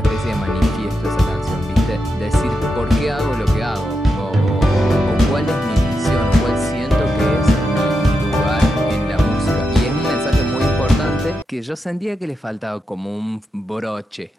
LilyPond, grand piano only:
<<
  \new Staff \with { instrumentName = "Grand piano" } { \time 4/4 \key g \major \tempo 4 = 105 <d' fis' a'>8 r16 <d' fis' a'>8. r16 <d' fis' a'>4. r8. | <d' fis' a'>16 r16 <d' fis' a'>8. r16 <d' fis' a'>4. r4 | <e' g' b' d''>16 r16 <g e' b' d''>8. r16 <e' g' b' d''>8. r16 <e' g' b' d''>8 r16 <e' g' b' d''>8 r16 | <ees' g' c'' d''>16 r16 <ees g' c'' d''>8. r16 <ees g' c'' d''>8. r16 <ees g' c'' d''>8 r16 <ees' g' c'' d''>8 r16 |
<e' g' b' d''>16 r16 <e' g' b' e''>8. r16 <e' g' b' d''>8. r16 <e' g' b' d''>8 r16 <e' g' b' e''>8 r16 | }
  \new Staff \with { instrumentName = "Grand piano" } { \clef bass \time 4/4 \key g \major fis4. r2 r8 | fis4. r2 r8 | <g, d>4. r2 r8 | g,4. r4 a''8 g''8 ees''8 |
<g, d>4. r2 r8 | }
>>